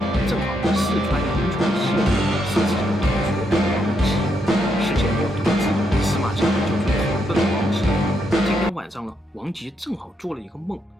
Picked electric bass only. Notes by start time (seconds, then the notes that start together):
Already playing: F2
0.15 C2
0.63 E2
1.11 F2
1.60 A2
2.07 G1
2.32 G1
2.56 F1
2.79 G1
3.03 C2
3.26 G1
3.51 F2
3.74 G1
4.00 G1
4.23 G1
4.48 A#1
4.96 G1
5.20 G1
5.44 A#1
5.68 G1
5.92 G1
6.16 G1
6.40 F1
6.63 G1
6.88 C2
7.11 G1
7.35 F2
7.58 G1
7.83 G1
8.06 G1
8.30 A#1